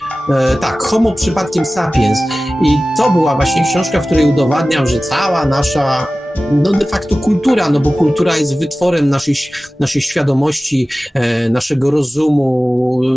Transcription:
0.00 1.91 D3 medium
0.00 0.98 D6 medium
0.10 bombo rim medium
0.10 shaker medium
0.46 1.19 A3 medium
0.46 1.19 D4 soft
0.46 1.19 F4 medium
0.46 bombo low medium
0.46 shaker medium
0.83 bombo rim medium
0.83 shaker medium
1.03 bombo low medium
1.20 1.92 A3 soft
1.20 1.92 D4 soft
1.20 1.92 F4 medium
1.20 bombo low medium
1.20 shaker loud
1.57 1.66 F5 loud
1.57 bombo rim medium
1.57 shaker medium
1.92 4.85 C3 medium
1.92 2.28 G5 loud
1.92 bombo low medium
1.92 shaker medium
2.29 2.47 C6 medium
2.29 bombo rim soft
2.48 3.37 A5 loud
2.48 bombo low medium
2.68 bombo low medium
2.68 shaker medium
3.04 bombo rim medium
3.04 shaker medium
3.40 4.13 G3 medium
3.40 4.13 C4 soft
3.40 4.13 E4 medium
3.40 3.80 G5 loud
3.40 bombo low medium
3.40 shaker loud
3.77 4.52 E5 loud
3.77 bombo rim medium
3.77 shaker medium
3.95 bombo low medium
4.14 4.87 G3 soft
4.14 4.87 C4 soft
4.14 4.87 E4 medium
4.14 bombo low medium
4.14 shaker loud
4.51 4.59 C#5 medium
4.51 bombo rim medium
4.51 shaker medium
4.58 4.93 C5 medium
4.87 7.62 D3 medium
4.87 bombo low medium
4.87 shaker loud
4.92 7.12 D5 medium
5.25 bombo rim medium
5.25 shaker medium
5.43 bombo low medium
5.62 bombo low medium
5.62 shaker medium
5.99 bombo rim medium
5.99 shaker medium
6.36 7.08 A3 medium
6.36 7.08 D4 soft
6.36 7.09 F4 medium
6.36 bombo low medium
6.36 shaker medium
6.73 bombo rim medium
6.73 shaker medium
6.93 bombo low medium
7.10 7.71 A3 soft
7.10 7.80 D4 soft
7.10 7.79 F4 medium
7.10 bombo low medium
7.10 shaker medium
7.49 bombo rim medium
7.63 10.64 D3 medium
7.72 10.73 A3 soft
7.81 8.06 F4 medium
7.81 shaker medium
7.85 bombo low medium
7.90 7.97 D5 medium
7.98 10.98 A5 medium
8.06 11.07 D5 medium

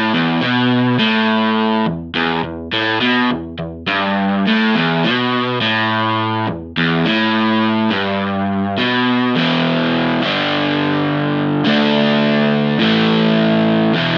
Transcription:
0.00 0.12 A2 medium
0.14 0.41 E2 loud
0.41 0.99 B2 loud
0.99 1.85 A2 loud
1.86 2.09 E2 medium
2.15 2.43 E2 loud
2.44 2.67 E2 medium
2.73 3.00 A2 medium
3.01 3.29 B2 loud
3.31 3.54 E2 medium
3.58 3.82 E2 medium
3.87 4.45 G2 loud
4.47 4.75 A2 loud
4.75 5.04 E2 loud
5.04 5.61 B2 loud
5.61 6.48 A2 loud
6.47 6.71 E2 medium
6.77 7.06 E2 loud
7.06 7.92 A2 loud
7.91 8.77 G2 loud
8.78 9.35 B2 loud
9.35 10.20 E2 medium
9.35 10.22 B2 loud
9.41 10.23 E3 loud
10.21 11.63 G2 medium
10.21 11.63 D3 loud
10.25 11.65 G3 loud
11.64 12.78 D3 loud
11.64 12.79 A3 loud
11.69 12.80 D4 loud
12.79 13.92 A2 medium
12.79 13.93 E3 loud
12.84 13.94 A3 loud
13.94 14.18 E2 loud
13.94 14.18 B2 medium
13.98 14.18 E3 loud

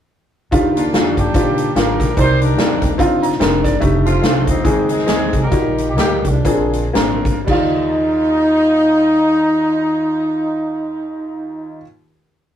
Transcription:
0.51 0.87 D#2 medium
0.51 0.92 D#3 medium
0.51 0.84 D4 medium
0.51 0.85 D#4 medium
0.51 0.85 F4 medium
0.51 0.85 G4 medium
0.51 kick medium
0.51 closed hi-hat medium
0.76 1.17 A#3 medium
0.76 1.17 D4 medium
0.76 1.15 F4 medium
0.76 closed hi-hat medium
0.93 1.14 F2 medium
0.93 1.26 D#3 medium
0.93 1.26 D4 medium
0.93 1.26 F4 medium
0.93 1.00 F#4 soft
0.93 snare loud
0.93 closed hi-hat medium
1.00 1.29 G4 medium
1.17 1.32 G2 medium
1.17 1.96 A#3 medium
1.17 1.75 D4 medium
1.17 1.75 G4 medium
1.17 kick medium
1.17 closed hi-hat medium
1.34 1.69 A#2 medium
1.34 1.67 D#3 medium
1.34 1.67 D4 medium
1.34 1.67 F4 medium
1.34 1.68 G4 medium
1.34 kick medium
1.34 closed hi-hat medium
1.58 closed hi-hat medium
1.75 1.96 G#1 medium
1.75 2.08 D#3 medium
1.75 2.08 D4 medium
1.75 2.15 D4 medium
1.75 2.09 F4 medium
1.75 2.14 G4 medium
1.75 2.09 A#4 medium
1.75 2.18 A#4 medium
1.75 snare medium
1.75 closed hi-hat medium
2.00 2.15 A#1 medium
2.00 kick medium
2.00 snare soft
2.00 closed hi-hat medium
2.17 2.58 C2 medium
2.17 2.78 C3 soft
2.17 2.49 C4 medium
2.17 2.39 D#4 medium
2.17 2.50 D#4 medium
2.17 2.96 G4 medium
2.17 2.23 A4 medium
2.17 2.42 C5 loud
2.17 2.50 D5 medium
2.17 kick medium
2.17 closed hi-hat medium
2.23 2.53 A#4 medium
2.41 3.19 D4 medium
2.41 3.19 D#4 medium
2.41 3.24 A#4 medium
2.41 closed hi-hat medium
2.57 2.79 D#2 medium
2.57 2.91 D#3 medium
2.57 2.90 C4 medium
2.57 2.91 A#4 medium
2.57 2.90 D5 medium
2.57 snare loud
2.57 closed hi-hat medium
2.82 2.97 D2 medium
2.82 kick medium
2.82 closed hi-hat medium
2.98 3.34 G1 medium
2.98 3.31 C4 medium
2.98 3.32 D4 medium
2.98 3.32 D#4 medium
2.98 3.32 F4 medium
2.98 kick medium
2.98 closed hi-hat medium
3.23 3.39 A#5 medium
3.23 closed hi-hat medium
3.32 snare soft
3.40 3.64 F1 medium
3.40 3.73 C4 medium
3.40 3.73 D4 medium
3.40 3.73 D#4 medium
3.40 3.73 A#4 medium
3.40 3.63 G5 medium
3.40 snare medium
3.40 closed hi-hat medium
3.64 3.79 G1 medium
3.64 3.80 D5 medium
3.64 kick medium
3.64 snare soft
3.64 closed hi-hat medium
3.80 4.17 F1 loud
3.80 4.14 A3 medium
3.80 4.14 D4 medium
3.80 4.14 D#4 medium
3.80 4.14 G4 medium
3.80 kick medium
3.80 closed hi-hat medium
4.05 4.61 A3 medium
4.05 4.47 C4 medium
4.05 4.44 F4 medium
4.05 closed hi-hat medium
4.22 4.43 C2 medium
4.22 4.55 A3 medium
4.22 4.56 D4 medium
4.22 4.56 D#4 medium
4.22 4.56 F4 medium
4.22 snare medium
4.22 closed hi-hat medium
4.47 4.62 D2 medium
4.47 4.88 C4 medium
4.47 4.88 D#4 medium
4.47 4.90 G4 medium
4.47 kick medium
4.47 closed hi-hat medium
4.64 5.01 D#2 medium
4.64 5.29 D#3 medium
4.64 4.98 G#3 medium
4.64 4.98 C4 medium
4.64 4.98 D#4 medium
4.64 4.99 G#4 medium
4.64 kick loud
4.64 closed hi-hat medium
4.89 5.48 C4 medium
4.89 5.42 D#4 medium
4.89 5.42 G#4 medium
4.89 closed hi-hat medium
4.98 snare soft
5.06 5.29 D2 medium
5.06 5.42 G#3 medium
5.06 5.42 C4 medium
5.06 5.42 D#4 medium
5.06 5.42 G#4 medium
5.06 snare medium
5.06 closed hi-hat medium
5.33 5.49 C2 medium
5.33 kick medium
5.33 closed hi-hat medium
5.42 6.31 D#4 medium
5.42 5.88 G4 medium
5.42 5.84 A#4 medium
5.50 5.98 A#1 medium
5.50 6.20 A#2 medium
5.50 5.87 G3 medium
5.50 5.87 A#3 medium
5.50 5.87 D#4 medium
5.50 5.58 F#4 medium
5.50 kick medium
5.50 closed hi-hat medium
5.57 5.90 G4 medium
5.78 closed hi-hat medium
5.89 5.97 G4 medium
5.96 6.20 D2 medium
5.96 6.34 G3 medium
5.96 6.34 A#3 medium
5.96 6.35 D#4 soft
5.96 6.35 G4 medium
5.96 6.23 G4 medium
5.96 snare medium
5.96 closed hi-hat medium
6.24 6.42 C2 medium
6.24 7.22 F3 medium
6.24 7.22 G#3 medium
6.24 6.96 D4 medium
6.24 kick medium
6.24 closed hi-hat medium
6.45 6.87 A#1 medium
6.45 7.21 A#2 medium
6.45 6.84 A#3 medium
6.45 6.84 C4 medium
6.45 6.84 D4 medium
6.45 6.85 G#4 medium
6.45 kick medium
6.45 closed hi-hat medium
6.73 closed hi-hat medium
6.93 7.40 G#1 medium
6.93 7.36 A#3 medium
6.93 7.36 C4 medium
6.93 7.36 D4 medium
6.93 7.37 A#4 medium
6.93 snare medium
6.93 closed hi-hat medium
7.25 kick medium
7.25 closed hi-hat medium
7.45 11.80 D#2 medium
7.45 11.81 D#2 medium
7.45 11.77 G3 medium
7.45 11.81 D#4 medium
7.45 11.79 D5 medium
7.45 kick medium
7.45 crash medium
7.49 11.82 D#4 medium
7.49 11.84 F4 medium

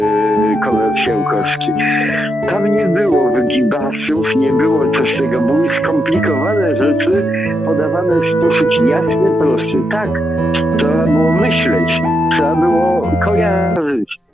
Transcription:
0.00 1.03 C#3 soft
0.00 0.55 A5 medium
0.36 0.70 A3 soft
0.54 1.06 G5 soft
0.71 1.03 A3 soft
0.71 1.03 G4 soft
1.04 4.10 D3 soft
1.04 1.57 F#5 soft
1.41 1.96 D4 soft
1.57 2.07 F#5 soft
1.75 2.29 A3 soft
2.07 2.63 D4 soft
2.07 3.09 E5 medium
2.43 2.97 A4 soft
2.77 3.32 D4 soft
3.11 3.67 F#4 soft
3.11 3.87 D5 soft
3.47 4.01 D4 soft
3.80 4.14 A3 soft
4.13 6.10 A2 soft
4.13 5.15 A4 medium
4.48 5.01 E3 soft
4.81 5.34 C#4 soft
5.14 5.68 E3 soft
5.14 6.16 C#5 medium
5.48 6.01 C#4 soft
5.82 6.14 E3 soft
6.14 7.08 G#2 soft
6.14 6.64 E5 medium
6.47 6.79 D4 soft
6.62 7.09 D5 soft
6.80 7.08 D4 soft
6.80 7.09 E4 soft
7.09 10.01 A2 soft
7.09 7.58 C#5 medium
7.45 7.96 E3 soft
7.61 8.10 C#5 medium
7.78 8.29 A3 soft
8.08 8.62 E3 soft
8.08 9.09 B4 medium
8.42 8.94 A4 soft
8.76 9.27 E3 soft
9.07 9.59 E4 soft
9.07 9.80 A4 medium
9.40 9.92 E3 soft
9.72 10.05 A3 soft
10.05 12.98 E2 soft
10.05 11.08 C#5 medium
10.37 10.91 E3 soft
10.72 11.26 A3 soft
11.05 11.58 E3 soft
11.05 12.06 E5 medium
11.38 11.90 A4 soft
11.71 12.23 E3 soft
12.03 12.55 E4 soft
12.03 12.56 A5 medium
12.36 12.88 E3 soft
12.54 13.01 G5 medium
12.69 13.02 A3 soft
13.01 13.76 F2 medium
13.01 13.76 F5 medium
13.36 13.76 F3 soft
13.70 13.76 A3 soft

